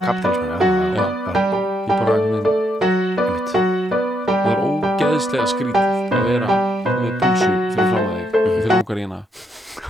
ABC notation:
X:1
M:4/4
L:1/8
Q:1/4=163
K:G
V:1 name="Grand piano"
[F,Ff] [B,Bd]2 [F,Ff]2 [B,Bd]2 [G,Gg] | [G,Gg]2 [G,Gg] [A,Ad]2 [A,Ad]2 [F,Ff]- | [F,Ff] [B,Bd]2 [F,Ff]2 [B,Bd]2 [G,Gg] | [G,Gg]2 [G,Gg] [B,Bd]2 [B,Bd]2 [G,Gg]- |
[G,Gg] [B,,Bc]2 [G,Gg]2 [B,,Bc]2 [F,Ff] | [F,Ff]2 [F,Ff] [A,Ac]2 [A,Ac]2 [F,Ff] |]